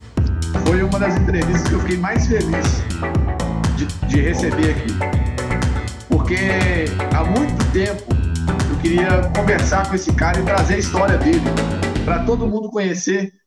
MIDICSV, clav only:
0, 0, Header, 1, 2, 480
1, 0, Start_track
1, 0, Tempo, 495868
1, 167, Time_signature, 4, 2, 24, 8
1, 12126, End_track
2, 0, Start_track
2, 0, Title_t, "Clav"
2, 0, Program_c, 0, 7
2, 528, Note_on_c, 0, 52, 72
2, 532, Note_on_c, 0, 59, 68
2, 533, Note_on_c, 0, 62, 69
2, 536, Note_on_c, 0, 67, 82
2, 696, Note_off_c, 0, 52, 0
2, 698, Note_off_c, 0, 59, 0
2, 699, Note_off_c, 0, 62, 0
2, 700, Note_off_c, 0, 67, 0
2, 1009, Note_on_c, 0, 52, 96
2, 1012, Note_on_c, 0, 59, 90
2, 1015, Note_on_c, 0, 62, 85
2, 1017, Note_on_c, 0, 67, 105
2, 1112, Note_off_c, 0, 52, 0
2, 1114, Note_off_c, 0, 59, 0
2, 1115, Note_off_c, 0, 62, 0
2, 1117, Note_off_c, 0, 67, 0
2, 1365, Note_on_c, 0, 52, 89
2, 1368, Note_on_c, 0, 59, 80
2, 1371, Note_on_c, 0, 62, 79
2, 1373, Note_on_c, 0, 67, 100
2, 1471, Note_off_c, 0, 52, 0
2, 1472, Note_off_c, 0, 59, 0
2, 1474, Note_off_c, 0, 62, 0
2, 1475, Note_off_c, 0, 67, 0
2, 1487, Note_on_c, 0, 52, 86
2, 1489, Note_on_c, 0, 59, 81
2, 1492, Note_on_c, 0, 62, 76
2, 1494, Note_on_c, 0, 67, 94
2, 1655, Note_off_c, 0, 52, 0
2, 1657, Note_off_c, 0, 59, 0
2, 1658, Note_off_c, 0, 62, 0
2, 1659, Note_off_c, 0, 67, 0
2, 1728, Note_on_c, 0, 52, 76
2, 1730, Note_on_c, 0, 59, 67
2, 1733, Note_on_c, 0, 62, 69
2, 1736, Note_on_c, 0, 67, 82
2, 1832, Note_off_c, 0, 52, 0
2, 1833, Note_off_c, 0, 59, 0
2, 1835, Note_off_c, 0, 62, 0
2, 1836, Note_off_c, 0, 67, 0
2, 2448, Note_on_c, 0, 52, 97
2, 2451, Note_on_c, 0, 57, 90
2, 2454, Note_on_c, 0, 61, 86
2, 2456, Note_on_c, 0, 67, 105
2, 2552, Note_off_c, 0, 52, 0
2, 2554, Note_off_c, 0, 57, 0
2, 2555, Note_off_c, 0, 61, 0
2, 2556, Note_off_c, 0, 67, 0
2, 2926, Note_on_c, 0, 52, 94
2, 2929, Note_on_c, 0, 57, 89
2, 2931, Note_on_c, 0, 61, 87
2, 2934, Note_on_c, 0, 67, 108
2, 3139, Note_off_c, 0, 52, 0
2, 3140, Note_off_c, 0, 57, 0
2, 3142, Note_off_c, 0, 61, 0
2, 3143, Note_off_c, 0, 67, 0
2, 3168, Note_on_c, 0, 52, 83
2, 3170, Note_on_c, 0, 57, 76
2, 3173, Note_on_c, 0, 61, 78
2, 3175, Note_on_c, 0, 66, 90
2, 3269, Note_off_c, 0, 52, 0
2, 3270, Note_off_c, 0, 57, 0
2, 3271, Note_off_c, 0, 61, 0
2, 3272, Note_off_c, 0, 66, 0
2, 3286, Note_on_c, 0, 52, 71
2, 3287, Note_on_c, 0, 57, 65
2, 3290, Note_on_c, 0, 61, 65
2, 3293, Note_on_c, 0, 69, 78
2, 3395, Note_off_c, 0, 52, 0
2, 3395, Note_off_c, 0, 57, 0
2, 3397, Note_off_c, 0, 61, 0
2, 3398, Note_off_c, 0, 69, 0
2, 4368, Note_on_c, 0, 54, 74
2, 4370, Note_on_c, 0, 59, 66
2, 4372, Note_on_c, 0, 62, 69
2, 4374, Note_on_c, 0, 69, 84
2, 4536, Note_off_c, 0, 54, 0
2, 4537, Note_off_c, 0, 59, 0
2, 4538, Note_off_c, 0, 62, 0
2, 4539, Note_off_c, 0, 69, 0
2, 4845, Note_on_c, 0, 54, 95
2, 4848, Note_on_c, 0, 59, 86
2, 4850, Note_on_c, 0, 62, 88
2, 4853, Note_on_c, 0, 69, 102
2, 4951, Note_off_c, 0, 54, 0
2, 4952, Note_off_c, 0, 59, 0
2, 4953, Note_off_c, 0, 62, 0
2, 4954, Note_off_c, 0, 69, 0
2, 5201, Note_on_c, 0, 54, 88
2, 5204, Note_on_c, 0, 59, 82
2, 5207, Note_on_c, 0, 62, 81
2, 5210, Note_on_c, 0, 69, 96
2, 5309, Note_off_c, 0, 54, 0
2, 5311, Note_off_c, 0, 59, 0
2, 5312, Note_off_c, 0, 62, 0
2, 5313, Note_off_c, 0, 69, 0
2, 5326, Note_on_c, 0, 54, 87
2, 5329, Note_on_c, 0, 59, 78
2, 5331, Note_on_c, 0, 62, 76
2, 5334, Note_on_c, 0, 69, 95
2, 5495, Note_off_c, 0, 54, 0
2, 5497, Note_off_c, 0, 59, 0
2, 5498, Note_off_c, 0, 62, 0
2, 5499, Note_off_c, 0, 69, 0
2, 5567, Note_on_c, 0, 54, 74
2, 5570, Note_on_c, 0, 59, 68
2, 5573, Note_on_c, 0, 62, 69
2, 5575, Note_on_c, 0, 69, 84
2, 5672, Note_off_c, 0, 54, 0
2, 5673, Note_off_c, 0, 59, 0
2, 5674, Note_off_c, 0, 62, 0
2, 5676, Note_off_c, 0, 69, 0
2, 6286, Note_on_c, 0, 54, 99
2, 6289, Note_on_c, 0, 59, 91
2, 6292, Note_on_c, 0, 62, 90
2, 6295, Note_on_c, 0, 69, 108
2, 6391, Note_off_c, 0, 54, 0
2, 6393, Note_off_c, 0, 59, 0
2, 6394, Note_off_c, 0, 62, 0
2, 6395, Note_off_c, 0, 69, 0
2, 6766, Note_on_c, 0, 54, 96
2, 6768, Note_on_c, 0, 59, 88
2, 6770, Note_on_c, 0, 62, 88
2, 6773, Note_on_c, 0, 69, 106
2, 6979, Note_off_c, 0, 54, 0
2, 6980, Note_off_c, 0, 59, 0
2, 6981, Note_off_c, 0, 62, 0
2, 6983, Note_off_c, 0, 69, 0
2, 7008, Note_on_c, 0, 54, 85
2, 7010, Note_on_c, 0, 59, 77
2, 7013, Note_on_c, 0, 62, 78
2, 7015, Note_on_c, 0, 66, 94
2, 7109, Note_off_c, 0, 54, 0
2, 7110, Note_off_c, 0, 59, 0
2, 7111, Note_off_c, 0, 62, 0
2, 7112, Note_off_c, 0, 66, 0
2, 7125, Note_on_c, 0, 54, 73
2, 7128, Note_on_c, 0, 59, 66
2, 7131, Note_on_c, 0, 62, 65
2, 7133, Note_on_c, 0, 71, 79
2, 7235, Note_off_c, 0, 54, 0
2, 7236, Note_off_c, 0, 59, 0
2, 7237, Note_off_c, 0, 62, 0
2, 7239, Note_off_c, 0, 71, 0
2, 8207, Note_on_c, 0, 52, 75
2, 8210, Note_on_c, 0, 59, 70
2, 8211, Note_on_c, 0, 62, 70
2, 8214, Note_on_c, 0, 67, 83
2, 8375, Note_off_c, 0, 52, 0
2, 8377, Note_off_c, 0, 59, 0
2, 8378, Note_off_c, 0, 62, 0
2, 8379, Note_off_c, 0, 67, 0
2, 8686, Note_on_c, 0, 52, 98
2, 8688, Note_on_c, 0, 59, 87
2, 8691, Note_on_c, 0, 62, 87
2, 8694, Note_on_c, 0, 67, 104
2, 8791, Note_off_c, 0, 52, 0
2, 8792, Note_off_c, 0, 59, 0
2, 8794, Note_off_c, 0, 62, 0
2, 8795, Note_off_c, 0, 67, 0
2, 9046, Note_on_c, 0, 52, 92
2, 9049, Note_on_c, 0, 59, 86
2, 9051, Note_on_c, 0, 62, 81
2, 9053, Note_on_c, 0, 67, 102
2, 9151, Note_off_c, 0, 52, 0
2, 9153, Note_off_c, 0, 59, 0
2, 9154, Note_off_c, 0, 62, 0
2, 9155, Note_off_c, 0, 67, 0
2, 9168, Note_on_c, 0, 52, 90
2, 9171, Note_on_c, 0, 59, 82
2, 9173, Note_on_c, 0, 62, 78
2, 9175, Note_on_c, 0, 67, 95
2, 9336, Note_off_c, 0, 52, 0
2, 9337, Note_off_c, 0, 59, 0
2, 9339, Note_off_c, 0, 62, 0
2, 9340, Note_off_c, 0, 67, 0
2, 9408, Note_on_c, 0, 52, 79
2, 9410, Note_on_c, 0, 59, 73
2, 9412, Note_on_c, 0, 62, 72
2, 9416, Note_on_c, 0, 67, 86
2, 9512, Note_off_c, 0, 52, 0
2, 9513, Note_off_c, 0, 59, 0
2, 9514, Note_off_c, 0, 62, 0
2, 9516, Note_off_c, 0, 67, 0
2, 10127, Note_on_c, 0, 52, 97
2, 10130, Note_on_c, 0, 57, 93
2, 10132, Note_on_c, 0, 61, 93
2, 10134, Note_on_c, 0, 67, 110
2, 10232, Note_off_c, 0, 52, 0
2, 10233, Note_off_c, 0, 57, 0
2, 10234, Note_off_c, 0, 61, 0
2, 10235, Note_off_c, 0, 67, 0
2, 10608, Note_on_c, 0, 52, 95
2, 10611, Note_on_c, 0, 57, 89
2, 10613, Note_on_c, 0, 61, 93
2, 10616, Note_on_c, 0, 67, 106
2, 10820, Note_off_c, 0, 52, 0
2, 10821, Note_off_c, 0, 57, 0
2, 10823, Note_off_c, 0, 61, 0
2, 10824, Note_off_c, 0, 67, 0
2, 10848, Note_on_c, 0, 52, 87
2, 10850, Note_on_c, 0, 57, 81
2, 10853, Note_on_c, 0, 61, 77
2, 10855, Note_on_c, 0, 66, 95
2, 10949, Note_off_c, 0, 52, 0
2, 10950, Note_off_c, 0, 57, 0
2, 10951, Note_off_c, 0, 61, 0
2, 10952, Note_off_c, 0, 66, 0
2, 11089, Note_on_c, 0, 52, 74
2, 11090, Note_on_c, 0, 57, 72
2, 11093, Note_on_c, 0, 61, 72
2, 11097, Note_on_c, 0, 67, 82
2, 11189, Note_off_c, 0, 52, 0
2, 11190, Note_off_c, 0, 57, 0
2, 11191, Note_off_c, 0, 61, 0
2, 11193, Note_off_c, 0, 67, 0
2, 11203, Note_on_c, 0, 52, 85
2, 11206, Note_on_c, 0, 57, 76
2, 11208, Note_on_c, 0, 61, 78
2, 11211, Note_on_c, 0, 69, 92
2, 11376, Note_off_c, 0, 52, 0
2, 11377, Note_off_c, 0, 57, 0
2, 11379, Note_off_c, 0, 61, 0
2, 11380, Note_off_c, 0, 69, 0
2, 11444, Note_on_c, 0, 52, 92
2, 11447, Note_on_c, 0, 57, 85
2, 11449, Note_on_c, 0, 61, 86
2, 11453, Note_on_c, 0, 67, 103
2, 11554, Note_off_c, 0, 52, 0
2, 11556, Note_off_c, 0, 57, 0
2, 11557, Note_off_c, 0, 61, 0
2, 11558, Note_off_c, 0, 67, 0
2, 12049, Note_on_c, 0, 50, 69
2, 12051, Note_on_c, 0, 57, 64
2, 12053, Note_on_c, 0, 59, 63
2, 12056, Note_on_c, 0, 66, 77
2, 12126, Note_off_c, 0, 50, 0
2, 12126, Note_off_c, 0, 57, 0
2, 12126, Note_off_c, 0, 59, 0
2, 12126, Note_off_c, 0, 66, 0
2, 12126, End_track
0, 0, End_of_file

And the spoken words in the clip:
foi uma das entrevistas que eu fiquei mais feliz de, de receber aqui. Porque há muito tempo eu queria conversar com esse cara e trazer a história dele para todo mundo conhecer